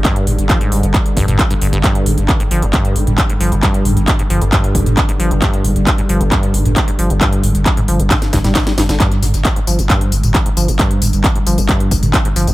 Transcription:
<<
  \new Staff \with { instrumentName = "Synth drone" } { \clef bass \time 4/4 \key c \minor \tempo 4 = 134 <g, d>1~ | <g, d>1~ | <g, d>1~ | <g, d>1~ |
<g, d>1 | <g, d>1~ | <g, d>1 | }
  \new Staff \with { instrumentName = "Acid bass" } { \clef bass \time 4/4 \key c \minor g,8 aes,16 g,16 f16 aes,8 g,16 g,16 r16 g,16 g,16 g,,16 g,16 g,16 g,16 | g,8 aes,16 g,16 r16 aes,16 f16 g,16 g,8 aes,16 g,16 r16 aes,16 f16 g,16 | g,8 aes,16 g,16 r16 aes,16 f16 g,16 g,8 aes,16 g,16 r16 aes,16 f16 g,16 | g,8 aes,16 g,16 r16 aes,16 f16 g,16 g,8 aes,16 g,16 r16 aes,16 f16 g,16 |
g,8 aes,16 g,16 r16 aes,16 f16 g,16 g,16 r16 g,16 g16 aes,16 g16 g,16 d16 | g,8 aes,16 g,16 r16 aes,16 f16 g,16 g,8 aes,16 g,16 r16 aes,16 f16 g,16 | g,8 aes,16 g,16 r16 aes,16 f16 g,16 g,8 aes,16 g,16 r16 aes,16 f16 g,16 | }
  \new Staff \with { instrumentName = "Sub bass" } { \clef bass \time 4/4 \key c \minor r8 g,,16 g,,16 r8 g,,16 g,,16 r8 g,,16 g,,16 r8 g,,16 g,,16 | r8 g,,16 g,,16 r8 g,,16 g,,16 r8 g,,16 g,,16 r8 g,,16 g,,16 | r8 g,,16 g,,16 r8 g,,16 g,,16 r8 g,,16 g,,16 r8 g,,16 g,,16 | r8 g,,16 g,,16 r8 g,,16 g,,16 r8 g,,16 g,,16 r8 g,,16 g,,16 |
r8 g,,16 g,,16 r8 g,,16 g,,16 r8 g,,16 g,,16 r8 g,,16 g,,16 | r8 g,,16 g,,16 r8 g,,16 g,,16 r8 g,,16 g,,16 r8 g,,16 g,,16 | r8 g,,16 g,,16 r8 g,,16 g,,16 r8 g,,16 g,,16 r8 g,,16 g,,16 | }
  \new DrumStaff \with { instrumentName = "Drums" } \drummode { \time 4/4 <hc hh bd>16 hh16 <hho toml>16 hh16 <hc hh bd>16 hh16 hho16 hh16 <hc hh bd>16 hh16 <hho bd>16 <hh toml>16 <hc hh bd>16 hh16 hho16 hh16 | <hc hh bd>16 hh16 <hho toml>16 hh16 <hc hh bd>16 hh16 hho16 hh16 <hc hh bd>16 hh16 hho16 <hh toml>16 <hc hh bd>16 hh16 hho16 hh16 | <hc hh bd>16 hh16 <hho toml>16 hh16 <hc hh bd>16 hh16 hho16 hh16 <hc hh bd>16 hh16 <hho bd>16 <hh toml>16 <hc hh bd>16 hh16 hho16 hh16 | <hc hh bd>16 hh16 <hho toml>16 hh16 <hc hh bd>16 hh16 hho16 hh16 <hc hh bd>16 hh16 hho16 <hh toml>16 <hc hh bd>16 hh16 hho16 hh16 |
<hc hh bd>16 hh16 <hho toml>16 hh16 <hc hh bd>16 <hh toml>16 hho16 hh16 <hc hh bd sn toml>16 <hh sn>16 <hho bd sn>16 <hh sn toml>16 <hc hh bd sn>16 <hh sn>16 <hho sn>16 <hh sn>16 | <hc hh bd tamb>16 hh16 <hho tamb toml>16 <hh tamb>16 <hc hh bd tamb>16 hh16 <hho tamb>16 <hh tamb>16 <hc hh bd tamb>16 hh16 <hho tamb>16 <hh tamb toml>16 <hc hh bd tamb>16 hh16 <hho tamb>16 <hh tamb>16 | <hc hh bd tamb>16 hh16 <hho tamb toml>16 <hh tamb>16 <hc hh bd tamb>16 hh16 <hho tamb>16 <hh tamb>16 <hc hh bd tamb>16 hh16 <hho bd tamb>16 <hh tamb toml>16 <hc hh bd tamb>16 hh16 <hho tamb>16 <hh tamb>16 | }
>>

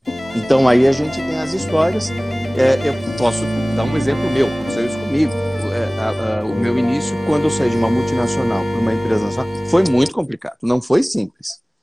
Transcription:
<<
  \new Staff \with { instrumentName = "Violin" } { \time 3/4 \key g \dorian \tempo 4 = 104 f''16 e''16 f''16 e''16 f''16 e''16 f''16 e''16 f''16 e''16 f''16 e''16 | f''16 d''16 f''16 d''16 f''16 d''16 f''16 d''16 f''16 d''16 f''16 d''16 | d''2 d''4 | d''4 d''4. r8 |
bes'2.~ | bes'2. | }
  \new Staff \with { instrumentName = "Viola" } { \time 3/4 \key g \dorian f'16 e'16 f'16 e'16 f'16 e'16 f'16 e'16 f'16 e'16 f'16 e'16 | f'16 g'16 f'16 g'16 f'16 g'16 f'16 g'16 f'16 g'16 f'16 g'16 | f'2 f'4 | f'4 bes'8 a'8 g'8 f'8 |
f'2.~ | f'2. | }
  \new Staff \with { instrumentName = "Felt piano" } { \time 3/4 \key g \dorian f,4 c'4 <f' e''>4 | g,4 bes4 <f' d''>4 | a,4 c'4 <f' d''>4 | g,4 bes4 <f' d''>4 |
<g, g bes f' d'' f''>2.~ | <g, g bes f' d'' f''>2. | }
  \new Staff \with { instrumentName = "Cello" } { \time 3/4 \key g \dorian a4. d'8 c'4 | a4 bes2 | a4. d'8 c'4 | a4 g4 r4 |
g2.~ | g2. | }
  \new Staff \with { instrumentName = "Double bass" } { \clef bass \time 3/4 \key g \dorian f,,2. | g,,2. | a,,2. | g,,2. |
g,,2.~ | g,,2. | }
>>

